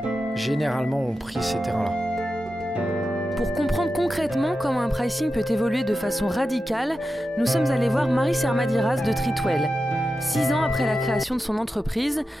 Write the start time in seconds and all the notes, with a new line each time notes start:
0.03 A3 C4 E5
1.35 F2 A3 C4 F5
2.75 G2 F3 B3 D5
4.29 C3 C5
5.91 E3 C4
6.97 D5
7.46 C3 C5
7.97 E4
8.48 C4
8.97 E3 G#5
9.02 G5
9.44 C4
9.91 E3
10.35 C3 E5
10.80 G4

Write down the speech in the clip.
généralement, ont pris ces terrains-là. Pour comprendre concrètement comment un pricing peut évoluer de façon radicale, nous sommes allés voir Marie Sermadiras de Tritwell. Six ans après la création de son entreprise,